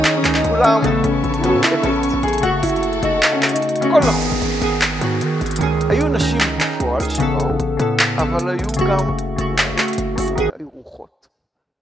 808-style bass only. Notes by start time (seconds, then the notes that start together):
0.25 C#2
0.44 C#2
0.84 A1
1.04 A1
1.24 A1
1.54 A2
1.83 A1
2.13 A1
2.23 A1
2.43 F#1
2.63 F#1
3.03 F#1
4.02 G#1
4.32 G#1
4.42 G#1
4.62 G#1
5.01 G#2
5.21 D#3
5.41 G#1
5.61 C#2
5.91 C#2
6.21 C#2
6.80 C#2
7.00 C#2
7.20 A1
7.50 A1
7.60 A1
7.79 A2
8.19 A1
8.59 A1
8.79 F#1
9.09 F#1
9.38 F#1
9.98 F#1
10.18 F#1
10.38 G#1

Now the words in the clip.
כולם דיברו אמת. הכל נכון. היו נשים בפועל שבאו, אבל היו גם רוחות. מה זה אומר היו רוחות?